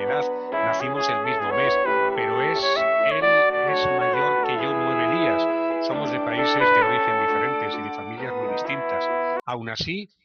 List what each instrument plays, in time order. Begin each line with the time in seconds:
Already playing: french horn B3, trumpet D4, violin section B4 F#5
0.06 nylon-string guitar F#3 B3 D4 F#4
0.52 upright bass E2, nylon-string guitar E2 B2 E3 G#3 E4, french horn C#4, trumpet E4, violin section G#4 E5
0.81 trumpet G#4
0.95 nylon-string guitar E3 G#3 E4, trumpet G#4
1.25 trumpet A4
1.39 nylon-string guitar E3 G#3 D4 E4, french horn B3, trumpet G#4
1.51 trumpet C#5
1.64 nylon-string guitar E3 G#3 D4 E4
1.85 upright bass A1, nylon-string guitar A2 E3 A3 C#4 E4, french horn G4, violin section A4 C#6, trumpet B4
2.11 trumpet B4
2.16 trumpet A4
2.31 nylon-string guitar E3 A3 C#4 E4
2.54 nylon-string guitar A3 C#4 E4
2.61 trumpet C#5
2.75 nylon-string guitar E3 A3 C#4 E4, trumpet E5
2.99 nylon-string guitar A3 C#4 E4
3.11 trumpet C#5
3.20 upright bass D2, nylon-string guitar D3 A3 D4 F#4, french horn F#4, violin section A4 F#5 A5, trumpet D5
3.52 trumpet D5
3.66 nylon-string guitar D3 A3 D4 F#4, trumpet C#5
4.00 trumpet C#5
4.11 nylon-string guitar D3 A3 D4 F#4, trumpet B4
4.36 nylon-string guitar A3 D4 F#4
4.44 trumpet A4
4.57 nylon-string guitar E2 B2 E3 G#3 B3 G#4, upright bass E2, french horn E4, trumpet G#4, violin section B4 G#5 E6
5.03 nylon-string guitar E3 G#3 B3 G#4
5.26 nylon-string guitar E3 G#3 B3 G#4
5.48 nylon-string guitar G#3 B3 G#4
5.70 nylon-string guitar E3 G#3 B3 G#4
5.91 upright bass A1, nylon-string guitar A2 E3 G3 D4 E4, french horn D4, violin section A4 G5 D6
6.37 nylon-string guitar E3 G3 D4 E4, trumpet A4
6.60 nylon-string guitar G3 D4 E4, trumpet B4
6.82 upright bass A1, nylon-string guitar E3 G3 C#4 E4, french horn C#4, trumpet A4, violin section A4 C#6
7.06 nylon-string guitar G3 C#4 E4
7.27 upright bass D2, nylon-string guitar D3 A3 D4 F#4, french horn D4, violin section F#5 D6
7.72 nylon-string guitar D3 A3 D4 F#4
8.17 upright bass B1, nylon-string guitar D#3 A3 B3 F#4, french horn B3, violin section A5
8.21 violin section B4 D#6
8.42 nylon-string guitar A3 B3 F#4, trumpet D#4
8.64 nylon-string guitar E2 B2 E3 B3 E4 F#4, upright bass E2, french horn B3, trumpet E4
9.09 nylon-string guitar E3 B3 E4 F#4
9.33 nylon-string guitar E3 B3 E4 F#4